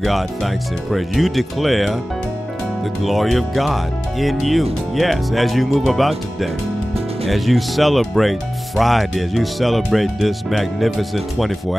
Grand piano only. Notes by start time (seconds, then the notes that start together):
0.06 F#5
0.28 F#3 B3 E4 G#4 E5
0.43 E5
0.66 C#5
0.79 G#3 C#4 F#4 A4 B4
1.14 G#3 C#4 F#4 A4
1.52 E4 B4 C#5 E5
1.87 F#3 B3 E4 G#4
2.10 F#4 B4 C#5 F#5
2.25 D#4 D#5
2.48 E4 B4 C#5 E5
2.58 F#3 B3 E4 F#4 B4 C#5 F#5
2.95 D#3 G#3 C#4 F#4
3.20 F#4 C#5 D#5 F#5
3.32 C#3 F#3 B3 E4
3.69 G#4 G#5
3.91 E4 E5
4.06 F#4 C#5 D#5 F#5
4.28 D#3 G#3 C#4 F#4 G#4 G#5
4.76 D3 G3 C4 F4 A4 A5
5.00 D#3 F#3 C#4 F#4
5.13 D#3 G#3 C#4 F#4
5.37 B4 D#5 F#5 B5
5.52 G#4 G#5
5.75 A4 A5
5.86 F#3 B3 E4 A4 B4 D#5 F#5 B5
6.45 C#3 F#3 B3 E4
6.95 C#3 F#3 B3 E4
7.31 D3 G#3 C#4 E4
7.56 F#5
7.68 F#3 B3 E4 G#4
8.05 E5
8.28 D5
8.42 F#5
8.78 F#5
9.36 E3 A3 D4 F#4 E5
9.50 D5
9.72 F#5
10.08 F#5
10.45 D3 G#3 C#4 E4
10.59 E5
10.81 D5
10.95 F#5
11.17 G#3 C#4 F#4 A4